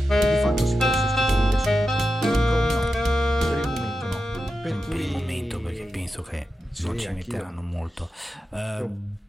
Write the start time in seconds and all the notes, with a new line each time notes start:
Already playing: C#2
0.10 G#3
0.22 C2, ride
0.45 F3 A#3 D#4 G#4
0.57 A#1, hi-hat pedal, ride
0.81 C4, ride
0.92 G#1, ride
1.17 C4
1.28 F#1 F3 A#3 D#4 G#4, hi-hat pedal, ride
1.52 C4, ride
1.64 G#1 G#3, ride
1.88 C4
1.99 A1, hi-hat pedal, ride
2.22 D#3 G#3 A#3 C#4 F4, snare, ride
2.34 A#1, ride
2.70 C2, hi-hat pedal, ride
2.93 A#3, ride
3.05 C#2, ride
3.41 D#2 F3 A#3 D#4 G#4, snare, hi-hat pedal, ride
3.64 C4, kick, ride
3.76 F#2, ride
4.02 A#3
4.11 G#2, hi-hat pedal, ride
4.34 C#3 F#3 C4 F4, ride
4.47 A#2 F4, ride
4.71 A#3
4.82 G#2, snare, hi-hat pedal, ride
5.05 D#3 G#3 C#4 F#4, kick
5.09 G#3
5.18 F#2 D#3 G#3 C#4 F#4, ride
5.54 D#2 D#3 G#3 C#4 F#4, hi-hat pedal, ride
5.79 G#3
5.89 A#1, ride
6.13 A#3, snare
6.25 G#1, hi-hat pedal, ride
6.51 G#3
6.59 F#1 F3, ride
6.65 F#3
6.84 snare
6.96 A#1 F3 A#3 D#4 G#4, hi-hat pedal, ride
7.09 snare
7.19 muted upright bass stroke, snare, ride
7.31 C#2 D#3 G#3 C#4 F4, high tom
7.44 high tom
7.56 high tom
7.66 D#2, snare, hi-hat pedal
7.90 muted upright bass stroke, kick, crash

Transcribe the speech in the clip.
e di fatto si può sostituire subito. Chrome no, per il momento no. Per, per cui il momento perché penso che Sì, non ci metteranno molto. Ehm,